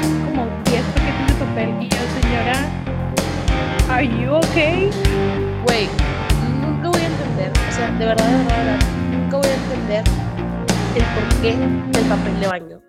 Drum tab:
HH |x---x---x---x---|x---x---x---x---|x---x---x---x---|x---x---x---x---|
SD |----o-------oo--|----o-------o--o|----o-------o---|----o-------o---|
BD |------o-o-----o-|------o-o-------|o-----o-o-------|o-----o-o-------|

HH |x---x---x---x---|
SD |----o-------o--o|
BD |o-----o-o-------|